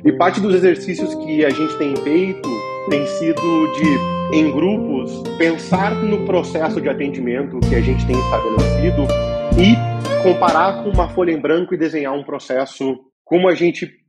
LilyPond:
<<
  \new Staff \with { instrumentName = "Steel-string acoustic guitar" } { \time 4/4 \key bes \major \tempo 4 = 63 r4. a'8 bes'8 c''8 d''8 c''8 | c''4. bes'8 a'4. r8 | bes'8 c''8 d''8 d''8 f''8 d''4. | }
  \new Staff \with { instrumentName = "String section" } { \time 4/4 \key bes \major r1 | r1 | <d bes f'>1 | }
  \new Staff \with { instrumentName = "Upright piano" } { \time 4/4 \key bes \major c8 g8 ees'4 g'4 g4 | f,8 c8 bes4 f,8 c8 a4 | bes4 <a' bes' d''>2. | }
  \new Staff \with { instrumentName = "Fingered electric bass" } { \clef bass \time 4/4 \key bes \major r1 | r1 | bes,,4 bes,,4 bes,2 | }
  \new DrumStaff \with { instrumentName = "Drums" } \drummode { \time 4/4 r4 r4 r4 r4 | r4 r4 r4 r4 | <cymc bd>8 hh8 <hh sn>8 hh8 <hh bd>8 hh8 <hh sn>8 <hh bd>8 | }
>>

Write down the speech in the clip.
E parte dos exercícios que a gente tem feito tem sido de, em grupos, pensar no processo de atendimento que a gente tem estabelecido e comparar com uma folha em branco e desenhar um processo como a gente